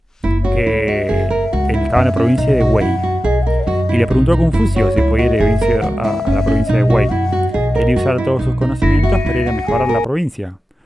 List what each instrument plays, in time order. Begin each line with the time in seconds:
0.23 upright bass F#1, nylon-string guitar E4
0.44 nylon-string guitar F#4, flute C#5
0.67 upright bass C#2, nylon-string guitar E4
0.88 nylon-string guitar F#4, flute D#5
1.09 upright bass F#1, nylon-string guitar G#4, flute E5
1.30 nylon-string guitar A#4
1.53 upright bass C#2, nylon-string guitar F#4, flute F#5
1.74 nylon-string guitar E4, flute E5
1.95 upright bass F#2, nylon-string guitar C#4
2.17 nylon-string guitar C#4
2.38 upright bass B1, nylon-string guitar D#4, flute D#5
2.60 nylon-string guitar F#4
2.81 upright bass F#2, nylon-string guitar E4, flute F#5
3.03 nylon-string guitar F#4
3.24 upright bass B1, nylon-string guitar G#4, flute D#5
3.42 flute D#5 F#5
3.47 nylon-string guitar A#4
3.59 flute C#5 D#5
3.67 upright bass F#2, nylon-string guitar F#4
3.89 nylon-string guitar E4
4.10 upright bass B1, nylon-string guitar D#4
4.32 nylon-string guitar D#4
4.53 upright bass F#1, nylon-string guitar E4
4.75 nylon-string guitar F#4, flute C#5
4.96 upright bass C#2, nylon-string guitar E4
5.17 nylon-string guitar F#4, flute D#5
5.39 upright bass F#1, nylon-string guitar G#4, flute E5
5.61 nylon-string guitar A#4
5.81 upright bass C#2, nylon-string guitar F#4, flute F#5
6.03 nylon-string guitar E4, flute E5
6.26 upright bass F#1, nylon-string guitar C#4
6.47 nylon-string guitar C#4
6.67 upright bass B1, nylon-string guitar D#4, flute D#5
6.90 nylon-string guitar F#4
7.09 upright bass F#2, nylon-string guitar E4, flute F#5
7.32 nylon-string guitar F#4
7.53 upright bass B1, nylon-string guitar G#4, flute D#5
7.75 nylon-string guitar A#4
7.96 upright bass F#2, nylon-string guitar F#4
8.18 nylon-string guitar E4
8.39 upright bass B1, nylon-string guitar D#4
8.61 nylon-string guitar D#4
8.82 upright bass F#1, nylon-string guitar E4, crotales A#6
8.99 crotales C#7
9.03 nylon-string guitar F#4, flute E5
9.14 crotales D#7
9.25 upright bass C#2, nylon-string guitar E4
9.46 nylon-string guitar F#4, flute F#5
9.67 upright bass F#1, nylon-string guitar G#4, flute G#5
9.89 nylon-string guitar A#4